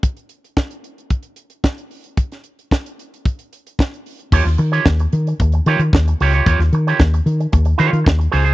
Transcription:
<<
  \new Staff \with { instrumentName = "Clean electric guitar" } { \time 4/4 \key ees \mixolydian \tempo 4 = 112 r1 | r1 | <f' g' des''>16 r8 <f' g' des''>16 r4. <f' g' des''>16 r8. <f' g' des''>16 <f' g' des''>16 | <f' g' des''>16 r8 <f' g' des''>16 r4. <f' g' des''>16 r8. <f' aes' c''>16 <f' aes' c''>16 | }
  \new Staff \with { instrumentName = "Fingered electric bass" } { \clef bass \time 4/4 \key ees \mixolydian r1 | r1 | ees,16 ees,16 ees8 ees,8 ees8 ees,8 ees16 ees16 ees,8 des,8 | ees,16 ees,16 ees8 ees,8 ees8 ees,8 ees16 ees16 ees,8 des,8 | }
  \new DrumStaff \with { instrumentName = "Drums" } \drummode { \time 4/4 <hh bd>16 hh16 hh16 hh16 <bd sn>16 hh16 hh16 hh16 <hh bd>16 hh16 hh16 hh16 <bd sn>16 hh16 hho16 hh16 | <hh bd>16 <hh sn>16 hh16 hh16 <bd sn>16 hh16 hh16 hh16 <hh bd>16 hh16 hh16 hh16 <bd sn>16 hh16 hho16 hh16 | <cymc bd>16 <hh sn>16 hh16 hh16 <bd sn>16 hh16 hh16 hh16 <hh bd>16 hh16 hh16 hh16 <bd sn>16 hh16 hho16 hh16 | <hh bd>16 <hh sn>16 hh16 hh16 <bd sn>16 hh16 hh16 hh16 <hh bd>16 hh16 hh16 hh16 <bd sn>16 hh16 hho16 hh16 | }
>>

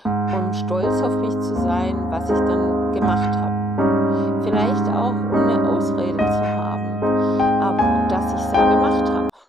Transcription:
<<
  \new Staff \with { instrumentName = "Grand piano" } { \time 4/4 \key aes \major \tempo 4 = 79 r1 | r1 | ees''4. g''8 aes''4 g''4 | }
  \new Staff \with { instrumentName = "Grand piano" } { \time 4/4 \key aes \major aes,4 <aes c' ees'>4 ees,4 <aes c' ees'>4 | aes,4 <g des' ees'>4 aes,4 <g des' ees'>4 | aes,4 <aes c' ees'>4 ees,4 <aes c' ees'>4 | }
>>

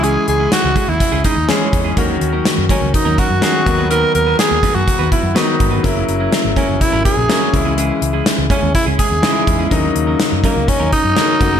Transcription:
<<
  \new Staff \with { instrumentName = "Tenor saxophone" } { \time 4/4 \key dis \phrygian \tempo 4 = 124 gis'8 gis'8 fis'8. e'8. dis'8 cis'8. r16 | r4. cis'8 dis'8 fis'4. | ais'8 ais'8 gis'8. fis'8. e'8 dis'8. r16 | r4. cis'8 e'8 gis'4. |
r4. cis'8 e'8 gis'4. | r4. ais8 cis'8 dis'4. | }
  \new Staff \with { instrumentName = "Clean electric guitar" } { \time 4/4 \key dis \phrygian <gis cis' e' gis'>8 r16 <gis cis' e' gis'>16 r8 <gis cis' e' gis'>16 r8 <gis cis' e' gis'>16 <gis cis' e' gis'>16 r16 <gis cis' e' gis'>16 r8 <gis cis' e' gis'>16 | <fis cis' dis' ais'>8 r16 <fis cis' dis' ais'>16 r8 <fis cis' dis' ais'>16 r8 <fis cis' dis' ais'>16 <fis cis' dis' ais'>16 r16 <fis cis' dis' ais'>16 r8 <b dis' fis' b'>16 | <b dis' fis' b'>8 r16 <b dis' fis' b'>16 r8 <b dis' fis' b'>16 r8 <b dis' fis' b'>16 <b dis' fis' b'>16 r16 <b dis' fis' b'>16 r8 <b dis' fis' b'>16 | <fis cis' e' ais'>8 r16 <fis cis' e' ais'>16 r8 <fis cis' e' ais'>16 r8 <fis cis' e' ais'>16 <fis cis' e' ais'>16 r16 <fis cis' e' ais'>16 r8 <gis cis' e' gis'>16 |
<gis cis' e' gis'>8 r16 <gis cis' e' gis'>16 r8 <gis cis' e' gis'>16 r8 <gis cis' e' gis'>16 <gis cis' e' gis'>16 r16 <gis cis' e' gis'>16 r8 <gis cis' e' gis'>16 | <fis cis' dis' ais'>8 r16 <fis cis' dis' ais'>16 r8 <fis cis' dis' ais'>16 r8 <fis cis' dis' ais'>16 <fis cis' dis' ais'>16 r16 <fis cis' dis' ais'>16 r8 <ais cis' fis' ais'>16 | }
  \new Staff \with { instrumentName = "Grand piano" } { \time 4/4 \key dis \phrygian <e gis cis' gis'>4 r2 <e gis cis' gis'>8. r16 | <dis ais cis' fis'>4. r4. <dis ais cis' gis'>8 <dis fis b fis'>8~ | <dis fis b fis'>4 r2 <dis fis b fis'>8. r16 | <cis fis ais e'>4. r4. <cis fis ais cis'>8 <cis e gis e'>8~ |
<cis e gis e'>4 r2 <cis e gis dis' e'>8. r16 | <cis fis ais dis'>4. r4. <cis fis ais cis'>8 <cis fis ais fis'>8 | }
  \new Staff \with { instrumentName = "Fretless electric bass" } { \clef bass \time 4/4 \key dis \phrygian cis,8 cis,8 r16 cis,16 r16 dis,16 r16 cis,16 r16 dis,16 r8 e,8 | dis,8 dis,8 r16 fis,16 r16 cis,16 r16 dis,16 r16 fis,16 r8 dis,8~ | dis,8 dis,8 r16 dis,16 r16 fis,16 r16 dis,16 r16 fis,16 r8 g,,8 | fis,,8 fis,,8 r16 gis,,16 r16 fis,,16 r16 gis,,16 r16 ais,,16 r8 cis,8~ |
cis,8 cis,8 r16 cis,16 r16 dis,16 r16 cis,16 r16 dis,16 r8 e,8 | dis,8 dis,8 r16 fis,16 r16 cis,16 r16 dis,16 r16 fis,16 r8 fis,,8 | }
  \new DrumStaff \with { instrumentName = "Drums" } \drummode { \time 4/4 hh8 hh8 <hh sn>8 <hh bd>8 <hh bd>8 <hh bd>8 <hh sn>8 <hh bd>8 | <hh bd>8 hh8 <hh sn>8 <hh bd>8 <hh bd>8 <hh bd>8 <hh sn>8 <hh bd>8 | hh8 hh8 <hh sn>8 <hh bd>8 <hh bd>8 <hh bd>8 <hh sn>8 <hh bd>8 | <hh bd>8 hh8 <hh sn>8 <hh bd>8 <hh bd>8 <hh bd>8 <hh sn>8 <hh bd>8 |
hh8 hh8 <hh sn>8 <hh bd>8 <hh bd>8 <hh bd>8 <hh sn>8 <hh bd>8 | <hh bd>8 hh8 <hh sn>8 <hh bd>8 <hh bd>8 <hh bd>8 <hh sn>8 <hh bd>8 | }
>>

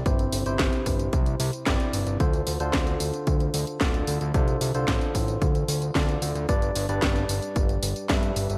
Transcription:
<<
  \new Staff \with { instrumentName = "Tine electric piano" } { \time 4/4 \key d \dorian \tempo 4 = 112 <c c' e' g' c''>8. <c c' e' g' c''>2~ <c c' e' g' c''>16 <c c' e' g' d''>4 | <d d' f' a' c''>8. <d d' f' a' c''>2~ <d d' f' a' c''>16 <d d' f' a' d''>4 | <d d' f' a' c''>8. <d d' f' a' c''>2~ <d d' f' a' c''>16 <d d' f' a' d''>4 | <g d' g' b' d''>8. <g d' g' b' d''>2~ <g d' g' b' d''>16 <g d' g' b' e''>4 | }
  \new Staff \with { instrumentName = "Analog synth bass" } { \clef bass \time 4/4 \key d \dorian g,,8 g,,16 g,,16 g,,16 r16 g,,8 c,8 c,16 r16 g,,16 r16 g,,16 g,,16 | d,8 d,16 d,16 d,8 d,16 r16 d,8 d,16 r16 d,,8 d,16 d,16 | c,8 c,16 c,16 a,,16 r16 a,,8 d,8 d,8 d,8 d,16 d,16 | g,,8 g,,16 g,,16 g,,8 g,,16 r16 g,,8 g,,16 r16 g,8 g,,16 g,,16 | }
  \new DrumStaff \with { instrumentName = "Drums" } \drummode { \time 4/4 <hh bd tamb>16 <hh tamb>16 <hho tamb>16 <hh tamb>16 <hc hh bd sn tamb>16 <hh tamb>16 <hho bd tamb>16 <hh tamb>16 <hh bd tamb>16 <hh tamb>16 <hho tamb>16 <hh tamb>16 <hc hh bd sn tamb>16 <hh tamb>16 <hho tamb>16 <hh tamb>16 | <hh bd tamb>16 <hh tamb>16 <hho tamb>16 <hh tamb>16 <hc hh bd sn tamb>16 <hh tamb>16 <hho tamb>16 <hh tamb>16 <hh bd tamb>16 <hh tamb>16 <hho tamb>16 <hh tamb>16 <hc hh bd sn tamb>16 <hh tamb>16 <hho tamb>16 <hh tamb>16 | <hh bd tamb>16 <hh tamb>16 <hho tamb>16 <hh tamb>16 <hc hh bd sn tamb>16 <hh tamb>16 <hho bd tamb>16 <hh tamb>16 <hh bd tamb>16 <hh tamb>16 <hho tamb>16 <hh tamb>16 <hc hh bd sn tamb>16 <hh tamb>16 <hho tamb>16 <hh tamb>16 | <hh bd tamb>16 <hh tamb>16 <hho tamb>16 <hh tamb>16 <hc hh bd sn tamb>16 <hh tamb>16 <hho tamb>16 <hh tamb>16 <hh bd tamb>16 <hh tamb>16 <hho tamb>16 <hh tamb>16 <hc hh bd sn tamb>16 <hh tamb>16 <hho tamb>16 <hh tamb>16 | }
>>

